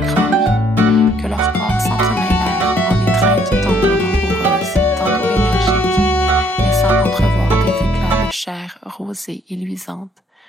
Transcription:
Already playing: upright bass D2, steel-string acoustic guitar D3
0.02 mandolin E5
0.16 steel-string acoustic guitar D3 A3 D4 F#4, mandolin A3 F#4 D5 F#5
0.32 steel-string acoustic guitar D4 F#4, mandolin G5
0.46 upright bass A1, steel-string acoustic guitar A2, mandolin F#5
0.77 steel-string acoustic guitar D3 A3 D4 F#4, mandolin A3 F#4 D5 F#5
1.07 upright bass D2, fiddle F#4
1.38 mandolin A3 F#4 D5 F#5
1.55 steel-string acoustic guitar F5
1.68 upright bass A1, steel-string acoustic guitar F#5
1.85 steel-string acoustic guitar A5
1.99 mandolin A3 F#4 D5 F#5, steel-string acoustic guitar B5
2.17 steel-string acoustic guitar G#5
2.30 upright bass D2, steel-string acoustic guitar A5
2.46 steel-string acoustic guitar G5
2.60 mandolin A3 F#4 D5 F#5, steel-string acoustic guitar F#5
2.77 steel-string acoustic guitar E5
2.90 upright bass A1, steel-string acoustic guitar F#5
3.07 steel-string acoustic guitar E5
3.22 mandolin A3 F#4 D5 F#5, steel-string acoustic guitar D5
3.37 steel-string acoustic guitar C#5
3.51 upright bass G1, fiddle G4, steel-string acoustic guitar B4
3.69 steel-string acoustic guitar A4
3.82 mandolin B3 G4 D5 G5, steel-string acoustic guitar G4
4.00 steel-string acoustic guitar F#4
4.13 upright bass D2, steel-string acoustic guitar G4
4.30 steel-string acoustic guitar A4
4.44 mandolin B3 G4 D5 G5, steel-string acoustic guitar C#5
4.61 steel-string acoustic guitar E5
4.75 upright bass D2, fiddle F#4, steel-string acoustic guitar D5
4.93 steel-string acoustic guitar C#5
5.05 mandolin A3 F#4 D5 F#5, steel-string acoustic guitar B4
5.23 steel-string acoustic guitar A#4
5.36 upright bass A1, steel-string acoustic guitar A4
5.52 steel-string acoustic guitar G4
5.67 mandolin A3 F#4 D5 F#5, steel-string acoustic guitar F#4
5.84 steel-string acoustic guitar F#4
5.97 upright bass D2
6.28 mandolin A3 F#4 D5 F#5
6.58 upright bass A1, steel-string acoustic guitar D5
6.89 mandolin A3 F#4 D5 F#5
7.05 steel-string acoustic guitar B4
7.19 upright bass A1, fiddle E4
7.50 mandolin A3 E4 C#5 A5, steel-string acoustic guitar A4
7.67 steel-string acoustic guitar C#5
7.80 upright bass E1
8.10 mandolin A3 E4 C#5 A5

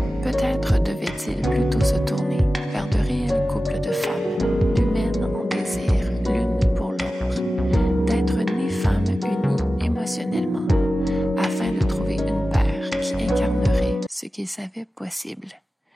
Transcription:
Already playing: analog synth bass G#1, tine electric piano D#3 A#3 C#4 F#4, nylon-string guitar F#3 D#4 A#4 C#5
0.33 nylon-string guitar D#4 A#4 C#5, closed hi-hat
0.69 kick, closed hi-hat
1.06 analog synth bass F#1, nylon-string guitar D#4, finger snap, closed hi-hat
1.28 analog synth bass F#1
1.42 analog synth bass B1, tine electric piano C#3 B3 C#4, nylon-string guitar B3, closed hi-hat
1.47 tine electric piano D3 F#4
1.80 nylon-string guitar B3 C#5, kick, closed hi-hat
2.17 nylon-string guitar D4, closed hi-hat
2.39 kick
2.54 nylon-string guitar F#4, finger snap, closed hi-hat
2.76 analog synth bass F#1
2.92 analog synth bass F#1, kick, closed hi-hat
3.29 nylon-string guitar D4 F#4 C#5, closed hi-hat
3.65 tine electric piano D5, closed hi-hat
3.88 tine electric piano A#4
4.03 nylon-string guitar D4, tine electric piano G#4, finger snap, closed hi-hat
4.25 tine electric piano F#4
4.37 analog synth bass G#1, tine electric piano F#3 B3 C#4, nylon-string guitar G#3, closed hi-hat
4.43 tine electric piano A#4
4.61 kick
4.77 nylon-string guitar G#3 B4, kick, closed hi-hat
5.14 nylon-string guitar C#4, closed hi-hat
5.51 nylon-string guitar F#4, finger snap, closed hi-hat
5.73 analog synth bass A#1
5.88 analog synth bass A#1, kick, closed hi-hat
6.25 nylon-string guitar C#4 F#4 B4, closed hi-hat
6.62 kick, closed hi-hat
6.99 analog synth bass B1, nylon-string guitar C#4, finger snap, closed hi-hat
7.21 analog synth bass B1
7.35 tine electric piano F#3 B3 C#4 F#4, closed hi-hat
7.58 analog synth bass C2
7.71 analog synth bass C#2, nylon-string guitar C#3 A#4, tine electric piano F#3 B3 D#4, kick, closed hi-hat
7.77 tine electric piano A#4
8.10 nylon-string guitar B3, closed hi-hat
8.47 nylon-string guitar F#4, finger snap, closed hi-hat
8.70 analog synth bass F#2
8.84 analog synth bass F#2, kick, closed hi-hat
9.06 closed hi-hat
9.21 nylon-string guitar B3 F#4 A#4, closed hi-hat
9.44 analog synth bass C#3
9.58 analog synth bass C#2, closed hi-hat
9.81 analog synth bass D#2
9.95 nylon-string guitar B3
10.32 tine electric piano F#3 B3 D#4 F4
10.68 analog synth bass F#1, tine electric piano F#3 C#4 D#4, nylon-string guitar F#3 A#4, kick, closed hi-hat
10.73 tine electric piano A#4
11.07 nylon-string guitar C#4, closed hi-hat
11.44 nylon-string guitar D#4, finger snap, closed hi-hat
11.65 analog synth bass G#1
11.81 analog synth bass G#1, kick, closed hi-hat
12.18 nylon-string guitar C#4 D#4 A#4, closed hi-hat
12.54 kick, closed hi-hat
12.92 analog synth bass F#1, nylon-string guitar C#4, finger snap, closed hi-hat
13.14 analog synth bass F#1
13.27 analog synth bass B1, tine electric piano F#3 D4 C#5, nylon-string guitar B3, closed hi-hat
13.32 tine electric piano B4
13.65 nylon-string guitar B3 C#5, kick, closed hi-hat
14.03 nylon-string guitar D4, closed hi-hat

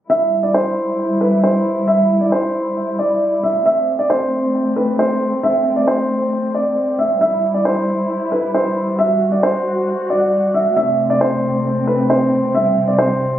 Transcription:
0.10 string section G3 E4, felt piano E5
0.43 felt piano D5
0.54 felt piano C5
1.21 felt piano B4
1.44 felt piano C5
1.88 felt piano E5
2.21 felt piano D5
2.32 felt piano C5
2.99 felt piano D5
3.43 felt piano E5
3.65 string section A3 C4, felt piano E5
3.99 felt piano D5
4.10 felt piano C5
4.76 felt piano B4
4.99 felt piano C5
5.43 felt piano E5
5.76 felt piano D5
5.88 felt piano C5
6.55 felt piano D5
6.99 felt piano E5
7.21 string section G3 E4, felt piano E5
7.54 felt piano D5
7.65 felt piano C5
8.32 felt piano B4
8.54 felt piano C5
8.99 string section F#4, felt piano E5
9.32 felt piano D5
9.43 felt piano C5
10.10 felt piano D5
10.54 felt piano E5
10.76 string section C3 A3 C4, felt piano E5
11.10 felt piano D5
11.21 felt piano C5
11.87 felt piano B4
12.10 felt piano C5
12.54 string section G3, felt piano E5
12.88 felt piano D5
12.99 felt piano C5

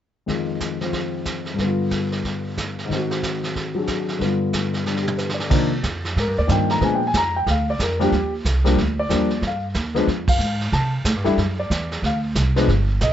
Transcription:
0.26 grand piano F2 D#3 G#3 F4, brush sweep, kick, snare
0.60 kick, snare, hi-hat pedal
0.81 grand piano F3 C4 F4, snare
0.93 brush sweep, kick, snare
1.25 kick, snare, hi-hat pedal
1.45 snare
1.54 grand piano G2 D3
1.58 grand piano B3, brush sweep, kick, snare
1.65 grand piano F4
1.91 kick, snare, hi-hat pedal
2.12 snare
2.24 brush sweep, kick, snare
2.57 kick, snare, hi-hat pedal
2.79 snare
2.85 grand piano G#2 D#3
2.90 grand piano C4, brush sweep, kick, snare
2.96 grand piano F#4
3.11 snare
3.23 kick, snare, hi-hat pedal
3.43 snare
3.56 brush sweep, kick, snare
3.75 grand piano F#3 D4 G#4
3.87 kick, snare, hi-hat pedal
4.08 snare
4.19 grand piano G2 D3 B3, brush sweep, kick, snare
4.24 grand piano F4
4.53 kick, snare, hi-hat pedal
4.73 snare
4.85 grand piano D3 G3 D4, snare
4.96 snare
5.02 grand piano G4
5.08 mid tom
5.18 grand piano B4, snare, hi-hat pedal
5.29 snare
5.34 grand piano D5
5.40 snare
5.50 upright bass C3, grand piano D#3 F3 A#3 D4, brush sweep, kick, snare, crash
5.83 upright bass F2, kick, snare, hi-hat pedal
6.05 snare
6.16 upright bass G#2, grand piano A#4, brush sweep, kick, snare
6.27 upright bass G2
6.38 upright bass D#2, grand piano D5
6.47 upright bass G2, grand piano D#3 F3 A#3 D4, kick, snare, hi-hat pedal
6.51 grand piano G5
6.70 grand piano A#5, snare
6.81 upright bass A#2, grand piano F3 G#3 B3 D4 G#5, brush sweep, kick, snare
6.95 grand piano G5
7.07 grand piano G#5
7.14 upright bass F2, grand piano A#5, kick, snare, hi-hat pedal
7.36 grand piano G5
7.47 upright bass D2, brush sweep, kick, snare
7.51 grand piano F5
7.70 grand piano D5
7.79 upright bass F2, grand piano A#4, kick, snare, hi-hat pedal
7.99 grand piano F3 G3 A#3 D4 G4, snare
8.12 upright bass D#2, brush sweep, kick, snare
8.45 upright bass C2, kick, snare, hi-hat pedal
8.64 grand piano F3 G3 A#3 D4, snare
8.77 upright bass D2, brush sweep, kick, snare
8.99 grand piano D5
9.09 upright bass D#2, grand piano F3 G3 A#3 D4, kick, snare, hi-hat pedal
9.30 snare
9.42 upright bass G2, brush sweep, kick, snare
9.47 grand piano F5
9.74 upright bass D#2, kick, snare, hi-hat pedal
9.95 grand piano F3 G#3 B3 D4, snare
10.07 upright bass F2, brush sweep, kick, snare
10.28 grand piano F5, kick, ride
10.39 upright bass G#2, hi-hat pedal
10.61 snare
10.72 upright bass C3, grand piano A5, brush sweep, kick, snare
11.05 upright bass A2, kick, snare, hi-hat pedal
11.15 upright bass G2
11.24 upright bass E2, grand piano G3 A3 D4 E4, snare
11.37 upright bass F#2, brush sweep, kick, snare
11.60 grand piano D5
11.70 upright bass E2, kick, snare, hi-hat pedal
11.92 snare
12.02 upright bass D2, grand piano F5, brush sweep, kick, snare
12.35 upright bass C2, kick, snare, hi-hat pedal
12.56 grand piano F3 G#3 B3 D4, snare
12.68 upright bass G1, brush sweep, kick, snare
13.01 upright bass B1, grand piano D#5, kick, snare, hi-hat pedal

